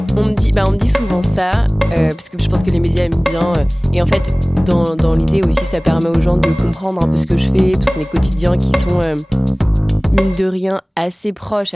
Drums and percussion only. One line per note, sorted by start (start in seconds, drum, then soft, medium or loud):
0.09 closed hi-hat medium
0.24 cabasa medium
0.37 kick loud
0.37 cabasa soft
0.52 cabasa soft
0.66 closed hi-hat medium
0.81 kick loud
0.81 cabasa medium
0.95 cross-stick medium
0.95 cabasa soft
1.10 low conga medium
1.10 cabasa soft
1.24 closed hi-hat medium
1.39 cabasa medium
1.53 kick medium
1.53 cabasa soft
1.68 cabasa soft
1.81 cross-stick medium
1.81 closed hi-hat medium
1.97 cabasa medium
2.11 cabasa medium
2.26 cabasa soft
2.39 closed hi-hat medium
2.55 low conga medium
2.55 cabasa medium
2.69 cabasa soft
2.84 cabasa soft
2.97 closed hi-hat loud
3.12 kick medium
3.12 cabasa medium
3.26 cross-stick medium
3.26 cabasa soft
3.41 low conga medium
3.41 cabasa soft
3.55 kick loud
3.55 closed hi-hat medium
3.70 cabasa medium
3.84 cabasa soft
3.99 cabasa soft
4.13 kick medium
4.13 cross-stick medium
4.13 closed hi-hat medium
4.28 cabasa medium
4.42 cabasa medium
4.57 low conga medium
4.57 cabasa soft
4.71 closed hi-hat medium
4.71 low conga medium
4.86 cabasa medium
4.99 kick loud
4.99 cabasa medium
5.15 cabasa soft
5.28 closed hi-hat loud
5.43 kick loud
5.43 cabasa medium
5.57 cross-stick medium
5.57 cabasa medium
5.73 cabasa soft
5.86 closed hi-hat medium
5.86 low conga medium
6.01 cabasa medium
6.14 kick loud
6.14 cabasa medium
6.30 cabasa soft
6.43 cross-stick medium
6.43 closed hi-hat medium
6.59 cabasa medium
6.73 cabasa medium
6.88 cabasa soft
7.01 closed hi-hat medium
7.16 cabasa medium
7.30 cabasa medium
7.45 cabasa soft
7.59 closed hi-hat medium
7.59 low conga medium
7.74 kick medium
7.74 cabasa medium
7.87 cross-stick medium
7.87 cabasa medium
8.03 cabasa soft
8.16 kick loud
8.16 closed hi-hat medium
8.16 low conga medium
8.31 cabasa medium
8.46 cabasa medium
8.60 cabasa soft
8.74 kick loud
8.74 cross-stick medium
8.74 closed hi-hat medium
8.89 cabasa medium
9.03 cabasa medium
9.18 cabasa soft
9.32 closed hi-hat medium
9.47 cabasa medium
9.61 kick loud
9.61 cabasa medium
9.76 cabasa soft
9.89 closed hi-hat medium
10.04 kick loud
10.04 cabasa medium
10.18 cross-stick medium
10.18 cabasa medium
10.33 cabasa soft